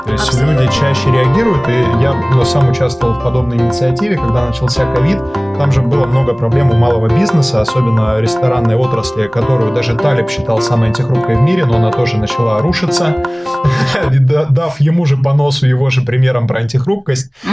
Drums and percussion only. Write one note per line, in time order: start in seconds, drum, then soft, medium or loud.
0.09 calabash thump medium
0.09 calabash click soft
0.28 calabash click medium
0.58 calabash thump soft
0.68 calabash click medium
0.97 calabash click soft
1.06 calabash thump medium
1.16 calabash click soft
1.35 calabash click soft
1.55 calabash thump soft
1.55 calabash click soft
1.65 calabash click medium
1.94 calabash click soft
2.03 calabash thump medium
2.32 calabash click soft
2.41 calabash thump medium
2.41 calabash click soft
2.61 calabash click medium
2.92 calabash thump soft
3.01 calabash click medium
3.39 calabash thump medium
3.51 calabash click soft
3.70 calabash click soft
3.90 calabash thump soft
3.90 calabash click soft
3.99 calabash click medium
4.28 calabash click soft
4.39 calabash thump medium
4.68 calabash click soft
4.76 calabash thump medium
4.76 calabash click soft
4.86 calabash click soft
4.96 calabash click medium
5.25 calabash thump soft
5.35 calabash click medium
5.54 calabash click soft
5.64 calabash click soft
5.74 calabash thump medium
5.85 calabash click soft
6.04 calabash click soft
6.13 calabash click soft
6.22 calabash thump soft
6.22 calabash click soft
6.52 calabash thump soft
6.72 calabash click soft
6.91 calabash click soft
7.09 calabash thump medium
7.09 calabash click soft
7.29 calabash click medium
7.59 calabash thump medium
7.68 calabash click medium
7.97 calabash click soft
8.07 calabash thump medium
8.18 calabash click soft
8.36 calabash click soft
8.56 calabash thump medium
8.56 calabash click soft
8.65 calabash click medium
8.94 calabash click soft
9.04 calabash thump medium
9.33 calabash click soft
9.42 calabash thump medium
9.42 calabash click soft
9.90 calabash thump soft
9.99 calabash click medium
10.28 calabash click soft
10.37 calabash thump medium
10.47 calabash click soft
10.67 calabash click soft
10.86 calabash thump soft
10.86 calabash click soft
10.95 calabash click medium
11.24 calabash click soft
11.35 calabash thump medium
11.63 calabash click soft
11.72 calabash thump medium
11.72 calabash click soft
11.93 calabash click medium
12.20 calabash thump soft
12.30 calabash click medium
12.59 calabash click medium
12.68 calabash thump medium
12.79 calabash click soft
12.97 calabash click medium
13.17 calabash thump medium
13.17 calabash click soft
13.25 calabash click medium
13.54 calabash click soft
13.64 calabash thump medium
13.93 calabash click medium
14.03 calabash thump medium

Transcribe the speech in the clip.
То есть Абсолютно. люди чаще реагируют, и я ну, сам участвовал в подобной инициативе, когда начался ковид, там же было много проблем у малого бизнеса, особенно ресторанной отрасли, которую даже Талиб считал самой антихрупкой в мире, но она тоже начала рушиться, дав ему же по носу его же примером про антихрупкость.